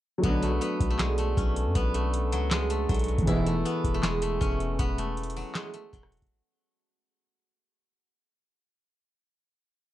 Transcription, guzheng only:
0.24 B3
0.42 A3
0.61 B3
0.90 A3
0.99 G#3
1.19 A3
1.37 C#4
1.75 B3
1.94 A3
2.32 F#3
2.51 G#3
2.70 A3
2.89 F#3
3.27 E4
3.46 A3
3.65 B3
3.94 A3
4.03 G#3
4.22 A3
4.41 C#4
4.79 B3
4.98 A3
5.37 F#3
5.55 G#3
5.74 A3
5.93 F#3

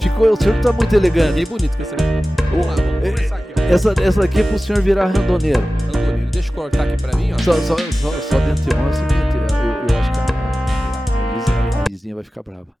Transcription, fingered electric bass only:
0.41 C2
0.81 A#1
2.00 D#2
2.39 D2
2.78 C2
3.57 A#1
3.97 C2
5.16 A#1
5.55 A1
5.94 A#1
6.74 C2
7.13 A#1
8.32 D#2
8.71 D2
9.11 C2
9.89 A#1
10.29 C2
11.47 A#1

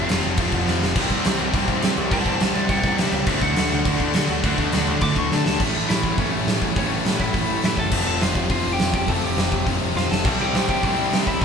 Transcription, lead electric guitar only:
Already playing: F5
2.12 C5 A5
2.27 C5 A5
2.41 C5 A5
2.55 D5 F#5
2.70 D5 F#5
2.83 D5 F#5
2.97 C5 E5
3.12 C5 E5
3.26 C5 E5
3.42 F#5
5.03 D6
5.19 C#6
5.32 A5
5.47 A5
5.89 E4 E5
6.19 C#4 C#5
6.77 C#4 C#5
7.21 E4 E5
7.65 E4 E5
7.79 A4 A5
8.06 A4 A5
8.22 F4 F5
8.51 F4 F5
8.73 G4 G5
8.95 G4 G5
9.09 A4 A5
9.24 G4 G5
9.97 F4 F5
10.11 A4 A5
10.41 G4 G5
10.69 G4 G5
11.28 E4 E5

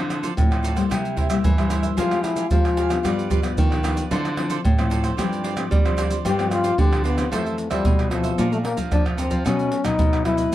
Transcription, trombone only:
1.98 F4
2.24 E4
2.51 F4
6.26 G4
6.52 F4
6.80 G4
7.06 B3
7.32 A3
7.71 G3
8.12 F3
8.53 A3
8.65 A#3
8.92 D4
9.18 C4
9.46 C#4
9.85 D#4
10.26 E4

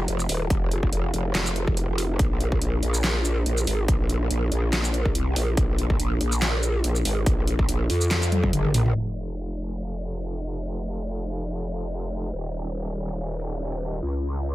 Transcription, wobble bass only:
0.08 F1
0.29 D#1
0.50 F1
0.93 F1
1.14 F1
1.35 F1
1.67 F1
1.89 F1
2.19 A#1
2.62 A#1
2.83 A#1
3.46 A#1
3.67 G#1
3.88 A#1
4.31 A#1
4.52 A#1
5.15 C2
5.36 A#1
5.57 A#1
6.00 A#1
6.21 A#1
6.84 A#1
7.05 G#1
7.26 A#1
7.69 A#1
7.90 F2
8.53 G#1
8.74 A#1
8.95 F1
12.33 D#1
14.02 C#2

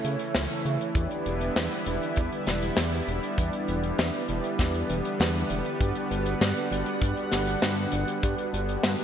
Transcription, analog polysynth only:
Already playing: C#3 C#4 E4 A4 C#5 E5
0.50 C#3 C#4 E4 A4 C#5 E5
0.96 E3 D4 E4 G4 B4 D5
1.86 E3 D4 E4 G4 B4 D5
3.38 E3 D4 E4 G4 B4 D5
4.29 E3 D4 E4 G4 B4 D5
5.81 G3 D4 F#4 G4 B4 D5
6.71 G3 D4 F#4 G4 B4 D5
8.23 G3 D4 F#4 G4 B4 D5

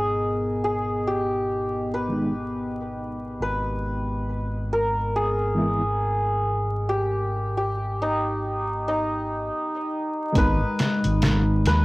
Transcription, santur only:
Already playing: G#4 A#4
0.64 G#4
1.07 G4
1.94 B4
3.42 B4
4.73 A#4
5.16 G#4
6.89 G4
7.57 G4
8.02 D#4
8.88 D#4
10.38 B4
11.67 B4

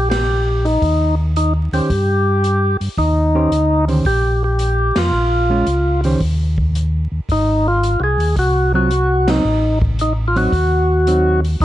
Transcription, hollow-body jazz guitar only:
1.73 D#3 C#4 G4 C5
3.35 D#3 C#4 G4 C5
3.88 D#3 C#4 G4 C5
5.50 G#3 C#4 F4
6.04 D#3 C#4 G4 C5
8.74 F#3 C4 F4
9.27 F#3 C4 D#4
10.35 F#3 C4 D#4
11.07 F#3 C4 D#4

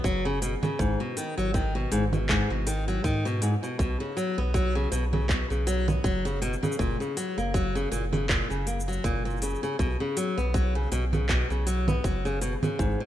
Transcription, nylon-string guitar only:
0.04 F#3
0.25 C#3
0.42 B2
0.63 C#3
0.79 G#2
1.00 B2
1.17 D#3
1.38 F#3
1.54 D#3
1.75 B2
1.92 G#2
2.13 B2
2.29 G#2
2.50 B2
2.67 D#3
2.88 F#3
3.04 D#3
3.25 B2
3.42 G#2
3.63 B2
3.79 B2
4.00 C#3
4.17 F#3
4.38 B3
4.54 F#3
4.75 C#3
4.92 B2
5.13 C#3
5.29 B2
5.50 C#3
5.67 F#3
5.88 B3
6.04 F#3
6.25 C#3
6.42 B2
6.63 C#3
6.79 A#2
7.00 C#3
7.17 F#3
7.38 A#3
7.54 F#3
7.75 C#3
7.92 A#2
8.12 C#3
8.29 A#2
8.50 C#3
8.67 A#3
8.88 F#3
9.04 A#2
9.25 A#2
9.42 C#3
9.63 C#3
9.79 B2
10.00 C#3
10.17 F#3
10.38 B3
10.54 F#3
10.75 C#3
10.92 B2
11.13 C#3
11.29 B2
11.50 C#3
11.67 F#3
11.88 B3
12.04 F#3
12.25 C#3
12.42 B2
12.63 C#3
12.79 G#2
13.00 B2

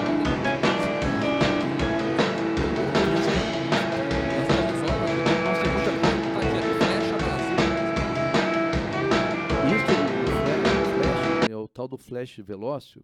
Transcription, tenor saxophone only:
0.25 B3
0.44 C#4
0.64 D4
1.03 E4
1.23 D4
1.81 C#4
2.01 B3
2.20 A3
3.91 C#4
4.69 B3
4.87 A3
5.06 E3
6.43 F#4
6.62 A4
7.19 F#4
7.58 E4
8.15 E4
8.35 E4
8.93 G4
9.13 E4
9.33 D4
9.51 E4
9.70 C4
9.90 A3
10.08 G3
10.28 A3
10.47 G3
10.67 E3
10.86 E3

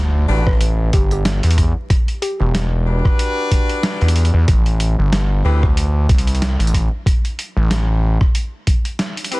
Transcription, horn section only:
0.29 D4 F#4 G4 B4
2.86 D4 F#4 G4 B4
5.45 C4 E4 G4 B4
9.32 C4 E4 G4 B4

